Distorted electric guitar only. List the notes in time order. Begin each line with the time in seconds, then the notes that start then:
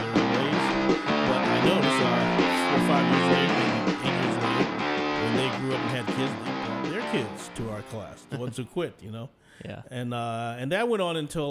0.16 C3 G3 C4
0.34 D2 A2
0.51 C3 G3 C4
0.69 C3 G3
1.06 D3 A3 D4
1.25 C3 G3
1.43 A#2 F3 A#3
1.62 C3 G3
1.82 C4 G4 C5
2.00 A#2 F3 A#3
2.38 F3 C4 F4
2.73 A#2 F3 A#3
3.12 F3 C4 F4
3.48 D2 A2 D3
3.69 D2 A2
4.06 F2 C3 F3
4.25 D2 A2
4.43 C3 G3 C4
4.63 D2 A2
4.79 D3 A3 D4
5.35 C3 G3 C4
5.53 muted distorted electric guitar stroke
5.72 D2 A2 D3
5.89 muted distorted electric guitar stroke
6.07 C3 G3 C4
6.26 D2 A2
6.46 C3 G3 C4
6.65 C3 G3
6.99 D3 A3 D4
7.19 C3 G3
7.39 A#2 F3 A#3
7.58 C3 G3
7.77 C4 G4 C5
7.96 A#2 F3 A#3
8.32 F3 C4 F4
8.69 A#2 F3 A#3
9.06 F3 C4 F4